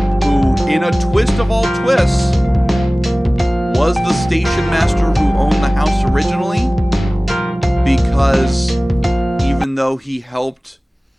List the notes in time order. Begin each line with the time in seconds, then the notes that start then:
Already playing: G1 F3 G3 G5
0.21 G3 G5, closed hi-hat
0.43 G1, kick
0.57 F3, closed hi-hat
0.92 kick, closed hi-hat
1.13 F1, kick
1.28 G1, snare, closed hi-hat
1.63 B1 G3 F4 A#4, closed hi-hat
1.97 C2 F3 F5, kick, closed hi-hat
2.19 closed hi-hat
2.33 A#3, kick, closed hi-hat
2.55 kick
2.69 F3, snare, closed hi-hat
3.04 A#3, closed hi-hat
3.25 C2, kick
3.39 F3 F5, kick, closed hi-hat
3.75 kick, closed hi-hat
3.96 A#1 G5
4.10 C2, snare, closed hi-hat
4.44 F#1 G3 F4 A#4, open hi-hat
4.81 G1 F3 F5, kick, closed hi-hat
5.15 G3 G5, kick, closed hi-hat
5.51 F3, snare, closed hi-hat
5.86 G3 G5, closed hi-hat
6.07 G1, kick
6.22 F3, closed hi-hat
6.57 kick, closed hi-hat
6.78 F1, kick
6.92 G1, snare, closed hi-hat
7.28 B1 G3 F4 A#4, closed hi-hat
7.63 C2 F3 F5, kick, closed hi-hat
7.98 A#3, kick, closed hi-hat
8.19 kick
8.34 F3, snare, closed hi-hat
8.68 A#3, closed hi-hat
8.90 C2, kick
9.04 F3 F5, kick, closed hi-hat
9.39 kick, closed hi-hat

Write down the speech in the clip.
who, in a twist of all twists, was the station master who owned the house originally, because even though he helped